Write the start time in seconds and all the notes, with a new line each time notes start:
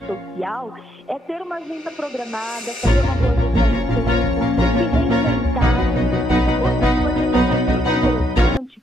Already playing: A#4 F5
0.10 cymbal swell
2.85 A#1 A#2 F3 A#3 C#4 F4 C#5 A#5, taiko, sub drop
3.02 A#2 F4 C#5 A#5, taiko low
3.19 A#1 A#2 F4 A#4 F5
3.37 A#2 F4 C#5 A#5, taiko low
3.54 A#1 A#2 A#3 F4 C#5 A#5, taiko
3.71 A#2 C#4 F4 C#5 A#5
3.88 A#1 A#2 F4 A#4 F5
4.05 A#2 A#3 F4 C#5 A#5, taiko
4.24 taiko low
4.41 A#2 F4 A#4 F5
4.57 A#1 A#2 A#3 F4 C#5 A#5
4.74 A#2 C#4 F4 C#5 A#5
4.91 A#1 A#2 C#4 F4 A#4 F5, taiko low
5.08 A#2 A#3 F4 C#5 A#5
5.26 A#1 A#2 C#4 F4 C#5 A#5
5.45 taiko low
5.60 B1 B2 F#3 B3 D#4 B4 F#5, taiko
5.78 B2 D#4 F#4 B4 F#5, taiko low
5.94 B1 B2 D#4 F#4 B4 D#5
6.12 B2 D#4 F#4 B4 F#5, taiko low
6.29 B1 B2 B3 D#4 B4 F#5, taiko
6.46 B2 D#4 B4 F#5
6.63 B1 B2 D#4 F#4 D#5
6.81 B2 B3 D#4 B4 F#5, taiko
6.99 taiko low
7.15 B2 D#4 F#4 B4 D#5
7.32 B1 B2 B3 D#4 B4 F#5
7.50 B2 D#4 B4 F#5
7.68 B1 B2 D#4 F#4 D#5, taiko low
7.84 B2 B3 D#4 B4 F#5
8.02 B1 B2 D#4 B4 F#5
8.20 taiko low
8.36 A#1 A#2 F3 A#3 C#4 F4 A#4 C#5 A#5, taiko
8.54 A#5